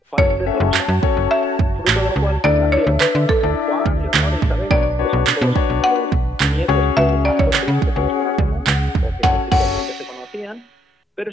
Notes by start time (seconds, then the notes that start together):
0.18 F#1 C#4 F#4 A4 C#5 A5, kick
0.46 C#4 F#4 A4 E5
0.60 F#1
0.74 F#2, clap
0.88 F#2
1.02 C#4 F#4 A4 C#5, kick
1.17 F#1
1.31 E5
1.59 F#1, kick
1.88 A1, clap
2.16 C#2
2.44 D2 D4 E4 A4 D5 E5
2.72 C#5
2.87 D2
3.00 D3 B4, clap
3.15 D3
3.29 A4 D5, kick
3.43 D2 D4 E4 A4 D5
3.86 D2, kick
4.14 D2, clap
4.42 A1, kick
4.70 B1 D4 F#4 B4 C#5 D5, kick
4.99 D4 F#4 B4 C#5
5.13 B1
5.27 B2, clap
5.41 B2
5.55 D4 F#4 B4 C#5, kick
5.70 B1
5.84 F#5
6.12 B1, kick
6.40 C#2, clap
6.68 C#2 C#4 F#4 G#4 C#5 F#5
6.97 C#2 E5
7.25 D5
7.39 C#2 C#5, kick
7.53 C#3, clap
7.68 C#3
7.82 G#4 C#5, kick
7.96 C#2 C#4 F#4 G#4 C#5
8.38 C#2, kick
8.67 C#2, clap
8.95 E1, kick
9.23 F#1 C#4 F#4 A4 C#5 F#5 A5, kick, snare
9.52 F#1 C#4 F#4 A4 C#5 F#5, kick, crash